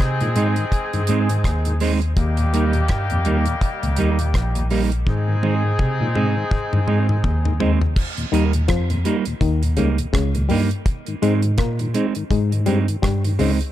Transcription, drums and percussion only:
0.00 kick, cross-stick
0.21 closed hi-hat
0.36 closed hi-hat
0.56 closed hi-hat
0.72 kick, closed hi-hat
0.93 closed hi-hat
1.07 closed hi-hat
1.29 closed hi-hat
1.44 kick, cross-stick, closed hi-hat
1.65 closed hi-hat
1.80 open hi-hat
2.02 closed hi-hat
2.17 kick, closed hi-hat
2.37 closed hi-hat
2.54 closed hi-hat
2.73 closed hi-hat
2.88 kick, cross-stick, closed hi-hat
3.10 closed hi-hat
3.25 closed hi-hat
3.46 closed hi-hat
3.61 kick, closed hi-hat
3.83 closed hi-hat
3.96 closed hi-hat
4.19 closed hi-hat
4.34 kick, cross-stick, closed hi-hat
4.55 closed hi-hat
4.70 open hi-hat
4.92 closed hi-hat
5.07 kick, high tom
5.43 high tom
5.79 kick, mid tom
6.15 mid tom
6.51 kick, mid tom
6.73 mid tom
6.88 mid tom
7.09 mid tom
7.24 kick, floor tom
7.45 floor tom
7.60 floor tom
7.82 floor tom
7.96 kick, crash
8.17 closed hi-hat
8.34 closed hi-hat
8.53 closed hi-hat
8.68 kick, cross-stick, closed hi-hat
8.90 closed hi-hat
9.05 closed hi-hat
9.25 closed hi-hat
9.41 kick, closed hi-hat
9.63 closed hi-hat
9.77 closed hi-hat
9.98 closed hi-hat
10.14 kick, cross-stick, closed hi-hat
10.35 closed hi-hat
10.50 open hi-hat
10.71 closed hi-hat
10.86 kick, closed hi-hat
11.06 closed hi-hat
11.23 closed hi-hat
11.42 closed hi-hat
11.58 kick, cross-stick, closed hi-hat
11.79 closed hi-hat
11.94 closed hi-hat
12.15 closed hi-hat
12.31 kick, closed hi-hat
12.52 closed hi-hat
12.66 closed hi-hat
12.88 closed hi-hat
13.03 kick, cross-stick, closed hi-hat
13.24 closed hi-hat
13.39 open hi-hat
13.61 closed hi-hat

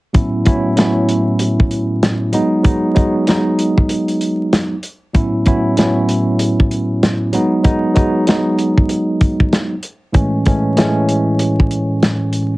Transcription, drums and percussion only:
0.14 kick, closed hi-hat
0.46 kick, closed hi-hat
0.77 snare, closed hi-hat
1.09 closed hi-hat
1.39 closed hi-hat
1.60 kick
1.71 closed hi-hat
2.03 snare, closed hi-hat
2.33 closed hi-hat
2.64 kick, closed hi-hat
2.96 kick, closed hi-hat
3.27 snare, closed hi-hat
3.59 closed hi-hat
3.78 kick
3.89 closed hi-hat
4.08 closed hi-hat
4.21 closed hi-hat
4.53 snare, closed hi-hat
4.83 closed hi-hat
5.14 kick, closed hi-hat
5.46 kick, closed hi-hat
5.77 snare, closed hi-hat
6.09 closed hi-hat
6.39 closed hi-hat
6.60 kick
6.71 closed hi-hat
7.03 snare, closed hi-hat
7.33 closed hi-hat
7.64 kick, closed hi-hat
7.96 kick, closed hi-hat
8.27 snare, closed hi-hat
8.59 closed hi-hat
8.78 kick
8.89 closed hi-hat
9.21 kick, closed hi-hat
9.40 kick
9.53 snare, closed hi-hat
9.83 closed hi-hat
10.14 kick, closed hi-hat
10.46 kick, closed hi-hat
10.77 snare, closed hi-hat
11.09 closed hi-hat
11.39 closed hi-hat
11.60 kick
11.71 closed hi-hat
12.03 snare, closed hi-hat
12.33 closed hi-hat

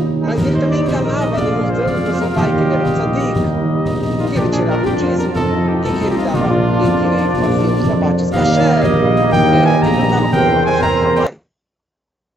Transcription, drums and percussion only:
0.38 concert bass drum, snare, crash
0.88 concert bass drum, snare
1.20 snare
1.37 concert bass drum, snare
1.87 concert bass drum, snare
2.36 concert bass drum, snare
2.86 concert bass drum, snare
3.19 snare
3.36 concert bass drum, snare
3.85 concert bass drum, snare
4.36 concert bass drum, snare, crash
4.86 concert bass drum, snare
5.19 snare
5.35 concert bass drum, snare
5.85 concert bass drum, snare
6.34 concert bass drum, snare
6.84 concert bass drum, snare
7.17 snare
7.34 concert bass drum, snare
7.84 concert bass drum, snare
8.34 concert bass drum, snare, crash
8.83 concert bass drum, snare
9.16 snare
9.33 concert bass drum, snare
9.83 concert bass drum, snare
10.33 concert bass drum, snare
10.82 concert bass drum, snare
11.16 snare

